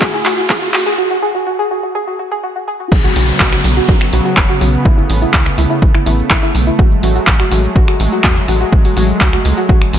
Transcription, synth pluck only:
0.01 F#4
0.14 G#4
0.26 F#4
0.38 F#4
0.50 G#4
0.62 F#4
0.74 F#4
0.86 G#4
0.98 F#4
1.11 F#4
1.22 G#4
1.35 F#4
1.47 F#4
1.59 G#4
1.71 F#4
1.83 F#4
1.95 G#4
2.07 F#4
2.19 F#4
2.32 G#4
2.43 F#4
2.56 F#4
2.68 G#4
2.80 F#4
3.04 F#4
3.16 F#4
3.40 F#4
3.53 F#4
3.77 F#4
3.89 F#4
4.13 F#4
4.25 F#4
4.49 F#4
4.61 F#4
4.85 E4
4.98 E4
5.22 E4
5.34 E4
5.58 E4
5.70 E4
5.95 E4
6.06 E4
6.30 E4
6.43 E4
6.67 E4
6.79 F#4
7.03 F#4
7.15 F#4
7.40 F#4
7.52 F#4
7.76 F#4
7.88 F#4
8.12 F#4
8.24 F#4
8.48 F#4
8.61 F#4
8.85 F#4
8.97 F#4
9.21 F#4
9.33 F#4
9.57 F#4
9.69 F#4

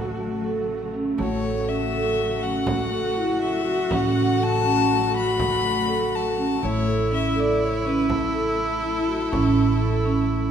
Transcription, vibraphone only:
Already playing: F#4
0.20 A3
0.44 A4
0.93 C#4
1.18 A3
1.42 A4
1.68 C#4
1.93 A4
2.42 C#4
2.92 A4
3.16 E4
3.65 F#4
3.91 C#4
4.40 A4
4.65 C#4
5.15 F#4
5.64 A3
5.89 A4
6.37 C#4
6.63 A3
6.87 A4
7.12 C#4
7.36 A4
7.85 C#4
8.34 A4
8.58 E4
9.08 F#4
9.32 C#4
9.81 A4
10.05 C#4

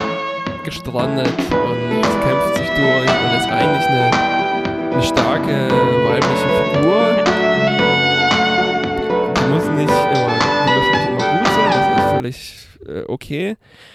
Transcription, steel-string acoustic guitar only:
0.06 A2 E3
0.33 A2 E3
0.60 A2 E3
0.72 A2 E3
0.85 A2 E3
0.98 A2 E3 A3 C#4 E4
1.25 A2 E3
1.52 E2 B2 E3 G3 B3 E4
1.64 E3 G3 B3 E4
2.04 E2 B2 E3 G3 B3 E4
2.29 E3 G3 B3 E4
2.42 E3 G3 B3 E4
2.69 E3 G3 B3 E4
2.82 E3 G3 B3 E4
3.08 E2 B2 E3 G3 B3 E4
3.34 E3 G3 B3 E4
3.47 E3 G3 B3 E4
3.60 E2 B2 E3 G3 B3 E4
3.73 E3 G3 B3 E4
4.12 E2 B2 E3 G3 B3 E4
4.38 E3 G3 B3 E4
4.51 E3 G3 B3 E4
4.77 E3 G3 B3 E4
4.91 E3 G3 B3 E4
5.17 E2 B2 E3 G3 B3 E4
5.43 E3 G3 B3 E4
5.56 E3 G3 B3 E4
5.69 F#3 A3 D4 F#4
5.82 A3 D4 F#4
6.22 F#3 A3 D4 F#4
6.47 F#3 A3 D4 F#4
6.60 A3 D4 F#4
6.87 A3 D4 F#4
6.99 F#3 A3 D4 F#4
7.26 F#3 A3 D4 F#4
7.52 F#3 A3 D4 F#4
7.65 A3 D4 F#4
7.79 F#3 A3 D4 F#4
7.92 A3 D4 F#4
8.31 F#3 A3 D4 F#4
8.57 F#3 A3 D4 F#4
8.70 A3 D4 F#4
8.96 A3 D4 F#4
9.09 F#3 A3 D4 F#4
9.36 F#3 A3 D4 F#4
9.62 G3 B3 D4 G4
9.75 G3 B3 D4 G4
9.88 G2 D3 G3 B3 D4 G4
10.01 G3 B3 D4 G4
10.41 G2 D3 G3 B3 D4 G4
10.67 G3 B3 D4 G4
10.79 G3 B3 D4 G4
11.06 G3 B3 D4 G4
11.18 G3 B3 D4 G4
11.45 G2 D3 G3 B3 D4 G4
11.70 G3 B3 D4 G4
11.83 G3 B3 D4 G4
11.96 G2 D3 G3 B3 D4 G4
12.09 G3 B3 D4 G4

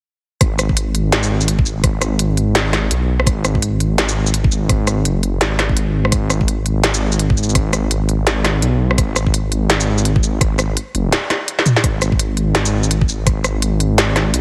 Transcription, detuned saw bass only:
0.41 G#1
1.13 G#1
1.66 G#1
2.19 G#1
2.91 B1
3.27 G#1
3.98 G#1
4.52 G#1
5.05 F#1
5.41 G#1
6.84 G#1
7.38 G#1
7.91 G#1
8.62 B1
8.98 G#1
9.69 G#1
10.23 G#1
10.94 F#1
11.84 G#1
13.09 G#1
13.62 G#1
14.34 B1

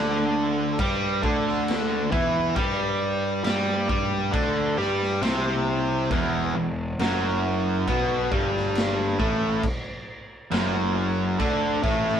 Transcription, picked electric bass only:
Already playing: D2
0.79 G2
1.23 D2
2.12 E2
2.56 G2
3.44 G2
3.89 G2
4.34 D2
4.78 G2
5.22 C2
6.11 E1
6.55 E1
6.99 F#1
7.88 B1
8.32 G1
9.20 A1
10.51 F#1
11.40 D2
11.83 A1

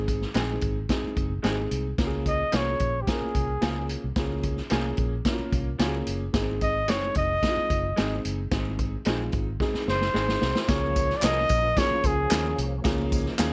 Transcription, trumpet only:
2.28 D#5
2.56 C#5
3.02 G4
3.09 G#4
6.62 D#5
6.90 C#5
7.17 D#5
9.89 C5
10.62 C5
10.69 C#5
11.17 D5
11.25 D#5
11.78 C#5
12.06 G#4

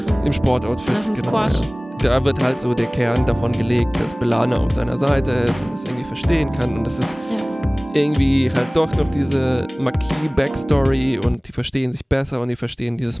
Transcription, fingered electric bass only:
0.08 E1
1.48 A1
2.01 F#1
3.17 G1
4.56 A1
5.09 G1
6.24 D2
7.64 G2
8.17 F#2
8.93 F2
10.71 G2
11.24 F2

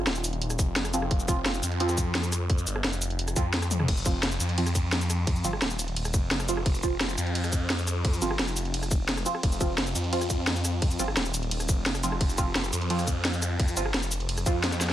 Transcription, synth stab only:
0.94 F3 C4 F4
1.28 F3 C4 F4
1.80 F3 C4 F4
3.36 F3 C4 F4
4.06 F3 C4 F4
4.58 F3 C4 F4
5.44 F3 C4 F4
6.49 F3 C4 F4
6.83 F3 C4 F4
8.22 F3 C4 F4
9.26 F3 C4 F4
9.61 F3 C4 F4
10.13 F3 C4 F4
10.99 F3 C4 F4
12.03 F3 C4 F4
12.38 F3 C4 F4
12.90 F3 C4 F4
13.77 F3 C4 F4
14.46 F3 C4 F4

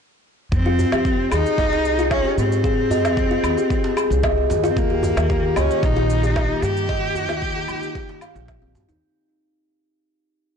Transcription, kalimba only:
0.66 F4
0.93 G4
1.32 G#4
1.58 D#5
1.99 F4
2.25 G4
2.64 G#4
2.91 D#5
3.31 F4
3.58 G4
3.97 G#4
4.23 D#5
4.64 F4
4.90 G4
5.30 G4
5.56 D#5
5.96 F4
6.23 G4
6.63 G4
6.89 D#5
7.30 F4
7.56 G4
7.96 G4
8.22 F5
8.36 F4
8.62 C4
8.89 D#4

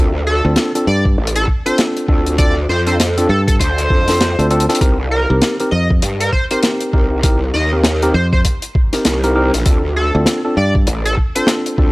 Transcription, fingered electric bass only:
0.45 D2
0.87 G2
3.29 G2
4.39 D2
5.30 C2
5.72 F2
8.14 F2
10.15 D2
10.57 G2

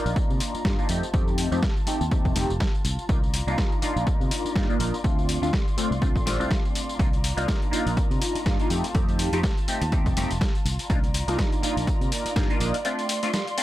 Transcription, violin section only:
Already playing: F4 D5 A#5
0.89 F4 A5
3.09 D5 A#5
5.04 C6
6.99 A#5
8.71 A5
10.90 D5 A#5
12.85 F4 C6

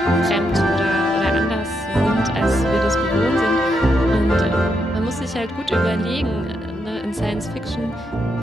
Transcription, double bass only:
0.05 F2
0.51 G1
1.23 D2
1.94 G1
2.18 A#1
2.41 C2
3.11 G1
3.82 C2
4.29 F2
4.53 F2
5.72 F2
6.20 D2
7.17 A1
7.65 D2
8.13 A#1

